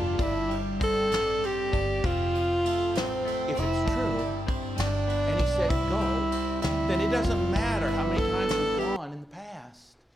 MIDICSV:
0, 0, Header, 1, 6, 480
1, 0, Start_track
1, 0, Tempo, 614754
1, 150, Time_signature, 6, 3, 24, 8
1, 6998, End_track
2, 0, Start_track
2, 0, Title_t, "Tenor saxophone"
2, 0, Program_c, 0, 66
2, 0, Note_on_c, 0, 65, 79
2, 178, Note_on_c, 0, 64, 84
2, 189, Note_off_c, 0, 65, 0
2, 435, Note_off_c, 0, 64, 0
2, 653, Note_on_c, 0, 69, 99
2, 1139, Note_on_c, 0, 67, 93
2, 1151, Note_off_c, 0, 69, 0
2, 1609, Note_on_c, 0, 65, 97
2, 1621, Note_off_c, 0, 67, 0
2, 2329, Note_on_c, 0, 60, 79
2, 2341, Note_off_c, 0, 65, 0
2, 2807, Note_on_c, 0, 64, 80
2, 2818, Note_off_c, 0, 60, 0
2, 3513, Note_off_c, 0, 64, 0
2, 3744, Note_on_c, 0, 62, 80
2, 4445, Note_on_c, 0, 64, 89
2, 4457, Note_off_c, 0, 62, 0
2, 5163, Note_off_c, 0, 64, 0
2, 5168, Note_on_c, 0, 64, 84
2, 5651, Note_on_c, 0, 65, 84
2, 5663, Note_off_c, 0, 64, 0
2, 5894, Note_on_c, 0, 64, 86
2, 5906, Note_off_c, 0, 65, 0
2, 6382, Note_on_c, 0, 69, 104
2, 6393, Note_off_c, 0, 64, 0
2, 6861, Note_on_c, 0, 67, 89
2, 6872, Note_off_c, 0, 69, 0
2, 6998, Note_off_c, 0, 67, 0
2, 6998, End_track
3, 0, Start_track
3, 0, Title_t, "Clean electric guitar"
3, 0, Program_c, 1, 27
3, 0, Note_on_c, 1, 43, 76
3, 0, Note_on_c, 1, 55, 77
3, 0, Note_on_c, 1, 59, 54
3, 0, Note_on_c, 1, 62, 58
3, 132, Note_off_c, 1, 43, 0
3, 137, Note_off_c, 1, 62, 0
3, 141, Note_on_c, 1, 43, 72
3, 147, Note_on_c, 1, 62, 60
3, 192, Note_off_c, 1, 59, 0
3, 383, Note_off_c, 1, 55, 0
3, 383, Note_on_c, 1, 55, 59
3, 622, Note_on_c, 1, 60, 53
3, 862, Note_off_c, 1, 55, 0
3, 871, Note_on_c, 1, 55, 60
3, 1116, Note_off_c, 1, 60, 0
3, 1119, Note_on_c, 1, 60, 57
3, 1333, Note_off_c, 1, 62, 0
3, 1342, Note_on_c, 1, 62, 60
3, 1584, Note_off_c, 1, 43, 0
3, 1587, Note_on_c, 1, 41, 70
3, 1588, Note_off_c, 1, 62, 0
3, 1596, Note_off_c, 1, 60, 0
3, 1596, Note_on_c, 1, 60, 65
3, 1640, Note_off_c, 1, 55, 0
3, 1827, Note_on_c, 1, 53, 55
3, 2067, Note_on_c, 1, 57, 55
3, 2284, Note_off_c, 1, 53, 0
3, 2293, Note_on_c, 1, 53, 61
3, 2529, Note_off_c, 1, 57, 0
3, 2539, Note_on_c, 1, 57, 59
3, 2762, Note_off_c, 1, 60, 0
3, 2771, Note_on_c, 1, 60, 64
3, 3002, Note_off_c, 1, 41, 0
3, 3005, Note_on_c, 1, 43, 78
3, 3009, Note_off_c, 1, 60, 0
3, 3012, Note_on_c, 1, 62, 62
3, 3067, Note_off_c, 1, 53, 0
3, 3070, Note_off_c, 1, 57, 0
3, 3247, Note_on_c, 1, 55, 61
3, 3489, Note_on_c, 1, 60, 60
3, 3707, Note_off_c, 1, 43, 0
3, 3716, Note_on_c, 1, 43, 82
3, 3781, Note_off_c, 1, 62, 0
3, 3782, Note_off_c, 1, 60, 0
3, 3962, Note_on_c, 1, 59, 56
3, 4205, Note_on_c, 1, 62, 61
3, 4437, Note_on_c, 1, 48, 70
3, 4439, Note_off_c, 1, 62, 0
3, 4442, Note_on_c, 1, 64, 51
3, 4493, Note_off_c, 1, 43, 0
3, 4497, Note_off_c, 1, 59, 0
3, 4677, Note_off_c, 1, 55, 0
3, 4680, Note_on_c, 1, 55, 57
3, 4932, Note_on_c, 1, 60, 55
3, 5170, Note_off_c, 1, 55, 0
3, 5173, Note_on_c, 1, 55, 59
3, 5401, Note_off_c, 1, 60, 0
3, 5410, Note_on_c, 1, 60, 54
3, 5889, Note_off_c, 1, 55, 0
3, 5895, Note_off_c, 1, 48, 0
3, 5898, Note_on_c, 1, 55, 69
3, 5900, Note_off_c, 1, 64, 0
3, 5903, Note_on_c, 1, 71, 63
3, 5948, Note_off_c, 1, 60, 0
3, 6139, Note_on_c, 1, 62, 55
3, 6379, Note_on_c, 1, 64, 56
3, 6612, Note_off_c, 1, 62, 0
3, 6622, Note_on_c, 1, 62, 60
3, 6862, Note_off_c, 1, 64, 0
3, 6865, Note_on_c, 1, 64, 58
3, 6998, Note_off_c, 1, 55, 0
3, 6998, Note_off_c, 1, 62, 0
3, 6998, Note_off_c, 1, 64, 0
3, 6998, Note_off_c, 1, 71, 0
3, 6998, End_track
4, 0, Start_track
4, 0, Title_t, "French horn section"
4, 0, Program_c, 2, 60
4, 5905, Note_on_c, 2, 59, 79
4, 6998, Note_off_c, 2, 59, 0
4, 6998, End_track
5, 0, Start_track
5, 0, Title_t, "Fingered electric bass"
5, 0, Program_c, 3, 33
5, 0, Note_on_c, 3, 29, 72
5, 135, Note_off_c, 3, 29, 0
5, 150, Note_on_c, 3, 31, 91
5, 875, Note_off_c, 3, 31, 0
5, 875, Note_on_c, 3, 33, 91
5, 1326, Note_off_c, 3, 33, 0
5, 1354, Note_on_c, 3, 31, 85
5, 1579, Note_off_c, 3, 31, 0
5, 1595, Note_on_c, 3, 29, 100
5, 2312, Note_off_c, 3, 29, 0
5, 2312, Note_on_c, 3, 33, 88
5, 2762, Note_off_c, 3, 33, 0
5, 2800, Note_on_c, 3, 29, 80
5, 3027, Note_off_c, 3, 29, 0
5, 3027, Note_on_c, 3, 31, 99
5, 3710, Note_off_c, 3, 31, 0
5, 3739, Note_on_c, 3, 31, 97
5, 4188, Note_off_c, 3, 31, 0
5, 4215, Note_on_c, 3, 35, 85
5, 4442, Note_off_c, 3, 35, 0
5, 4457, Note_on_c, 3, 36, 91
5, 5148, Note_off_c, 3, 36, 0
5, 5187, Note_on_c, 3, 38, 74
5, 5638, Note_off_c, 3, 38, 0
5, 5661, Note_on_c, 3, 29, 78
5, 5889, Note_off_c, 3, 29, 0
5, 5902, Note_on_c, 3, 31, 101
5, 6628, Note_off_c, 3, 31, 0
5, 6628, Note_on_c, 3, 33, 78
5, 6998, Note_off_c, 3, 33, 0
5, 6998, End_track
6, 0, Start_track
6, 0, Title_t, "Drums"
6, 148, Note_on_c, 9, 51, 57
6, 149, Note_on_c, 9, 36, 102
6, 226, Note_off_c, 9, 51, 0
6, 227, Note_off_c, 9, 36, 0
6, 396, Note_on_c, 9, 51, 39
6, 474, Note_off_c, 9, 51, 0
6, 633, Note_on_c, 9, 36, 96
6, 637, Note_on_c, 9, 51, 55
6, 711, Note_off_c, 9, 36, 0
6, 715, Note_off_c, 9, 51, 0
6, 872, Note_on_c, 9, 51, 64
6, 889, Note_on_c, 9, 38, 94
6, 950, Note_off_c, 9, 51, 0
6, 967, Note_off_c, 9, 38, 0
6, 1121, Note_on_c, 9, 51, 38
6, 1199, Note_off_c, 9, 51, 0
6, 1353, Note_on_c, 9, 36, 77
6, 1353, Note_on_c, 9, 51, 51
6, 1431, Note_off_c, 9, 36, 0
6, 1431, Note_off_c, 9, 51, 0
6, 1593, Note_on_c, 9, 36, 104
6, 1598, Note_on_c, 9, 51, 59
6, 1671, Note_off_c, 9, 36, 0
6, 1676, Note_off_c, 9, 51, 0
6, 1836, Note_on_c, 9, 51, 39
6, 1914, Note_off_c, 9, 51, 0
6, 2073, Note_on_c, 9, 51, 53
6, 2151, Note_off_c, 9, 51, 0
6, 2305, Note_on_c, 9, 51, 63
6, 2322, Note_on_c, 9, 38, 97
6, 2383, Note_off_c, 9, 51, 0
6, 2400, Note_off_c, 9, 38, 0
6, 2554, Note_on_c, 9, 51, 40
6, 2633, Note_off_c, 9, 51, 0
6, 2786, Note_on_c, 9, 51, 50
6, 2864, Note_off_c, 9, 51, 0
6, 3026, Note_on_c, 9, 36, 105
6, 3028, Note_on_c, 9, 51, 59
6, 3105, Note_off_c, 9, 36, 0
6, 3106, Note_off_c, 9, 51, 0
6, 3267, Note_on_c, 9, 51, 38
6, 3345, Note_off_c, 9, 51, 0
6, 3498, Note_on_c, 9, 51, 53
6, 3501, Note_on_c, 9, 36, 92
6, 3576, Note_off_c, 9, 51, 0
6, 3579, Note_off_c, 9, 36, 0
6, 3728, Note_on_c, 9, 51, 63
6, 3746, Note_on_c, 9, 38, 100
6, 3807, Note_off_c, 9, 51, 0
6, 3824, Note_off_c, 9, 38, 0
6, 3977, Note_on_c, 9, 51, 41
6, 4055, Note_off_c, 9, 51, 0
6, 4208, Note_on_c, 9, 51, 55
6, 4213, Note_on_c, 9, 36, 76
6, 4286, Note_off_c, 9, 51, 0
6, 4291, Note_off_c, 9, 36, 0
6, 4454, Note_on_c, 9, 36, 105
6, 4454, Note_on_c, 9, 51, 59
6, 4532, Note_off_c, 9, 36, 0
6, 4532, Note_off_c, 9, 51, 0
6, 4691, Note_on_c, 9, 51, 38
6, 4769, Note_off_c, 9, 51, 0
6, 4933, Note_on_c, 9, 51, 57
6, 5011, Note_off_c, 9, 51, 0
6, 5169, Note_on_c, 9, 51, 68
6, 5186, Note_on_c, 9, 38, 97
6, 5247, Note_off_c, 9, 51, 0
6, 5264, Note_off_c, 9, 38, 0
6, 5417, Note_on_c, 9, 51, 40
6, 5495, Note_off_c, 9, 51, 0
6, 5651, Note_on_c, 9, 51, 50
6, 5658, Note_on_c, 9, 36, 76
6, 5730, Note_off_c, 9, 51, 0
6, 5736, Note_off_c, 9, 36, 0
6, 5902, Note_on_c, 9, 51, 57
6, 5903, Note_on_c, 9, 36, 109
6, 5980, Note_off_c, 9, 51, 0
6, 5981, Note_off_c, 9, 36, 0
6, 6148, Note_on_c, 9, 51, 38
6, 6226, Note_off_c, 9, 51, 0
6, 6390, Note_on_c, 9, 36, 92
6, 6392, Note_on_c, 9, 51, 57
6, 6468, Note_off_c, 9, 36, 0
6, 6470, Note_off_c, 9, 51, 0
6, 6625, Note_on_c, 9, 51, 64
6, 6643, Note_on_c, 9, 38, 105
6, 6703, Note_off_c, 9, 51, 0
6, 6721, Note_off_c, 9, 38, 0
6, 6872, Note_on_c, 9, 51, 39
6, 6950, Note_off_c, 9, 51, 0
6, 6998, End_track
0, 0, End_of_file